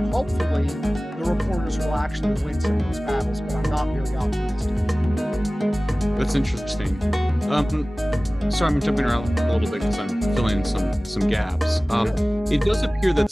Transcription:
Already playing: sub bass G#1, ambient pad D#3 A#3 C#4 F#4, nylon-string guitar G#3
0.12 kick, high bongo, cabasa
0.28 sub bass D#2, mid tom, cabasa
0.40 nylon-string guitar D#4, cross-stick, cabasa
0.55 high conga, low conga
0.69 high bongo, cabasa
0.83 sub bass G#1, nylon-string guitar G#3, high bongo, high conga, cabasa
0.95 ambient pad D#4, nylon-string guitar F#4, cabasa
1.12 high bongo
1.23 sub bass G#1, nylon-string guitar G#3, cabasa
1.40 cross-stick, mid tom, low conga, cabasa
1.53 cabasa
1.67 sub bass G#1, high bongo
1.79 nylon-string guitar D#4, high bongo, cabasa
1.95 kick, high conga, cabasa
2.08 sub bass G#1, cabasa
2.23 nylon-string guitar G#3, high conga
2.35 nylon-string guitar F#3, kick, high bongo, low conga, cabasa
2.52 sub bass D#2, cabasa
2.64 nylon-string guitar G#3, cross-stick, cabasa
2.80 nylon-string guitar F#3, kick, low conga
2.92 nylon-string guitar D#4, cabasa
3.08 sub bass G#1, nylon-string guitar G#4, high conga, cabasa
3.20 nylon-string guitar G#3, ambient pad G#3 B3, kick, open hi-hat, cabasa
3.49 sub bass G#1, cabasa
3.64 cross-stick, mid tom, open hi-hat, low conga, cabasa
3.77 nylon-string guitar D#4, open hi-hat, cabasa
3.92 sub bass G#1
4.06 cabasa
4.20 nylon-string guitar G#3, kick, open hi-hat, high conga, cabasa
4.32 sub bass G#1, nylon-string guitar F#4, open hi-hat, cabasa
4.48 open hi-hat, high conga
4.60 nylon-string guitar G#3, kick, high bongo, cabasa
4.76 sub bass D#2, mid tom, cabasa
4.89 cross-stick, open hi-hat, cabasa
5.04 high conga, low conga
5.17 nylon-string guitar D#4, high bongo, cabasa
5.33 sub bass G#1, high bongo, high conga, cabasa
5.45 open hi-hat, cabasa
5.61 nylon-string guitar G#3, high bongo
5.73 sub bass G#1, nylon-string guitar F#4, cabasa
5.88 cross-stick, mid tom, open hi-hat, low conga, cabasa
6.01 nylon-string guitar G#3, open hi-hat, cabasa
6.17 sub bass G#1, high bongo
6.29 high bongo, cabasa
6.45 kick, open hi-hat, high conga, cabasa
6.57 sub bass G#1, nylon-string guitar D#4, open hi-hat, cabasa
6.73 open hi-hat, high conga
6.84 kick, high bongo, low conga, cabasa
7.01 sub bass D#2, nylon-string guitar G#3, cabasa
7.13 nylon-string guitar F#4, cross-stick, open hi-hat, cabasa
7.29 low conga
7.41 nylon-string guitar G#3, cabasa
7.57 sub bass G#1, high conga, cabasa
7.69 ambient pad A#3 C#4 F#4, kick, open hi-hat, cabasa
7.97 sub bass G#1, nylon-string guitar D#4, cabasa
8.12 cross-stick, mid tom, open hi-hat, low conga, cabasa
8.25 open hi-hat, cabasa
8.41 sub bass G#1, nylon-string guitar G#3
8.53 nylon-string guitar F#4, cabasa
8.69 kick, open hi-hat, high conga, cabasa
8.81 sub bass G#1, nylon-string guitar G#3, open hi-hat, cabasa
8.97 open hi-hat, high conga
9.08 kick, high bongo, cabasa
9.25 sub bass D#2, mid tom, cabasa
9.37 nylon-string guitar D#4, cross-stick, open hi-hat, cabasa
9.52 high conga, low conga
9.66 high bongo, cabasa
9.80 sub bass G#1, nylon-string guitar G#3, high bongo, high conga, cabasa
9.93 nylon-string guitar F#4, open hi-hat, cabasa
10.09 open hi-hat, high bongo
10.21 sub bass G#1, nylon-string guitar G#3, cabasa
10.37 cross-stick, mid tom, open hi-hat, low conga, cabasa
10.49 open hi-hat, cabasa
10.65 sub bass G#1, open hi-hat, high bongo
10.76 nylon-string guitar D#4, high bongo, cabasa
10.93 kick, open hi-hat, high bongo, high conga, cabasa
11.05 sub bass G#1, open hi-hat, cabasa
11.21 nylon-string guitar G#3, open hi-hat, high conga
11.33 nylon-string guitar F#3, kick, high bongo, low conga, cabasa
11.49 sub bass D#2, cabasa
11.61 nylon-string guitar D#4, cross-stick, open hi-hat, cabasa
11.77 kick, low conga
11.89 nylon-string guitar G#3, mid tom, cabasa
12.05 sub bass G#1, high conga, cabasa
12.17 nylon-string guitar G#3, synth texture G#5, kick, open hi-hat, cabasa
12.45 sub bass G#1, cabasa
12.61 cross-stick, mid tom, open hi-hat, cabasa
12.73 nylon-string guitar D#4, open hi-hat, cabasa
12.89 sub bass G#1
13.03 cabasa
13.17 nylon-string guitar G#3, kick, open hi-hat, cabasa

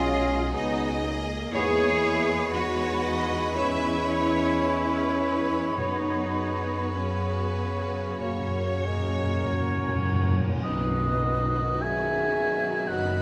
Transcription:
Already playing: double bass section B1, timpani B2, bassoon F#3, viola section G#3, french horn section C#4, cello section F4, violin section G#4 D#5, oboe D#5, flute G#5
0.02 viola section G#4
0.52 double bass section C#2, viola section B3, french horn section B3, cello section D#4, violin section F#4 D#5
1.03 viola section A#3, violin section G#4
1.52 double bass section E2, trombone section G#2 B3, bassoon G#3, french horn section E4, cello section G#4, violin section B4 C#5, oboe C#5, viola section C#5, trumpet section C#5, flute B5
2.53 viola section G#3 B4, french horn section D#4, cello section F#4, violin section C#5
3.03 violin section D#5
3.55 trombone section G#2 B3, viola section C#4, french horn section C#4, cello section E4, trumpet section C#5, violin section E5
4.09 violin section C#5
4.62 viola section C#4 G#4, violin section B4 C#5
5.18 violin section B4
5.77 double bass section F#2, timpani F#2, trombone section F#2 B3, bassoon F#3, french horn section B3, viola section B3 G#4, cello section D#4, violin section F#4 B4, trumpet section C#5
6.96 bassoon C#3, french horn section F#3, cello section C#4
8.19 double bass section F#2, timpani F#2, trombone section F#2 A#3, viola section A#3 F#4, violin section C#5, oboe C#5, trumpet section C#5
8.30 timpani F#2
8.39 timpani F#2
8.48 timpani F#2
8.58 timpani F#2
8.68 timpani F#2
8.77 timpani F#2
8.85 timpani F#2, bassoon G#3, french horn section C#4, flute A#4, oboe C#5
8.97 timpani F#2
9.06 timpani F#2
9.15 timpani F#2
9.24 timpani F#2
9.34 timpani F#2
9.43 timpani F#2
9.47 timpani F#2, bassoon F#3
9.60 timpani F#2
9.69 timpani F#2
9.77 timpani F#2
9.86 timpani F#2
9.96 timpani F#2
10.04 timpani F#2
10.13 timpani F#2
10.21 timpani F#2
10.30 timpani F#2
10.39 timpani F#2
10.47 timpani F#2
10.55 timpani F#2
10.63 double bass section B1, cello section B2, trombone section B2 D#3, viola section D#3 F#3, violin section B3 F#4, french horn section D#4, flute B4, oboe D#5, tam-tam
10.91 violin section B3
11.21 violin section B3
11.52 violin section B3
11.82 violin section B3, french horn section G#4, flute E5, oboe G#5
12.09 violin section B3
12.36 violin section B3
12.62 violin section B3
12.88 double bass section F#1, cello section F#2, violin section B3 B5, french horn section F#4, flute D#5, oboe F#5
13.14 violin section B3

